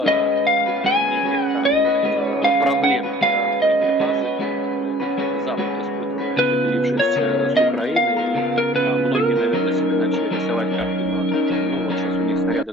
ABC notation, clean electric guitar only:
X:1
M:4/4
L:1/16
Q:"Swing 16ths" 1/4=76
K:G#dor
V:1 name="Clean electric guitar"
[G,CFB]3 [CFB] [G,CFB]2 [G,CFB]3 [CFB] [G,CFB]2 [G,CFB]3 [CFB] | [G,CFB]3 [CFB] [G,CFB] [CFB] [G,CFB]3 [CFB] [G,CFB]2 [G,CFB]3 [CFB] | [C,B,E]3 [B,EA] [C,B,EA]2 [C,B,EA] [B,EA]2 [B,EA] [C,B,EA]2 [C,B,E]3 [B,EA] | [F,CDA]3 [CDA] [F,CDA]2 [F,CDA]3 [CDA] [F,CDA]2 [F,CDA]3 [CDA] |]